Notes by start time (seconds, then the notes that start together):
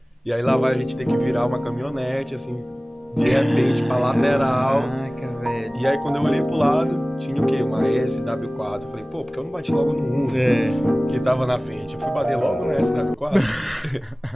0.46 D#3 A#3 C4
0.51 G4
1.06 D#3 A#3 C4
1.11 A#4
3.16 D#3 A#3 C4
3.21 D4
3.51 D#3 A#3 C4
3.56 F4
4.15 D#3 A#3 C4
4.19 G4
5.46 A#5
5.84 G5
6.08 F5
6.22 D#3 A#3 C4 D#5
6.26 G4
6.59 D#3 A#3 C4
6.64 G4
7.38 D#3 A#3 C4
7.42 G4
7.76 D#3 A#3 C4
7.81 G4
9.68 D#3 A#3 C4
9.73 A#4
10.46 D#3 A#3 C4
10.51 D4
10.84 D#3 A#3 C4
10.88 G4
12.02 D#5 G5
12.24 D5 F5
12.41 C5 D#5
12.62 G4 A#4
12.78 D#3 A#3 B3
12.83 F#4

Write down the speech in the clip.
E aí lá vai a gente ter que virar uma caminhonete, assim, de repente pra lateral. Caraca, velho. E aí quando eu olhei pro lado, tinha o quê? Uma SW4. Eu falei, pô, porque eu não bati logo no Uno É. que tava na frente? Eu fui bater logo na SW4.